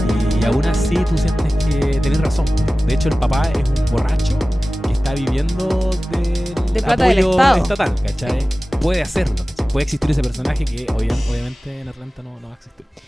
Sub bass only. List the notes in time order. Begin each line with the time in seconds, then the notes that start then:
0.20 G#1
0.31 G#1
0.42 G#1
0.63 G#1
0.74 G#1
0.85 G#1
1.06 G#1
1.17 G#1
1.28 G#1
1.50 G#1
1.60 G#1
1.71 G#1
1.93 G#1
2.04 G#1
2.14 G#1
2.36 G#1
2.47 G#1
2.58 G#1
2.79 G#1
2.90 G#1
3.01 G#1
3.22 G#1
3.33 G#1
3.44 G#1
3.65 G#1
3.76 G#1
3.87 G#1
4.09 G#1
4.19 G#1
4.30 G#1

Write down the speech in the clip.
Y aún así tú sientes que tenés razón. po. De hecho, el papá es un borracho Mm. que está viviendo del De del apoyo Estado. estatal, ¿cachai? Sí. Puede hacerlo, ¿cachai? Puede existir ese personaje que obvia- obviamente en Atlanta no, no va a existir.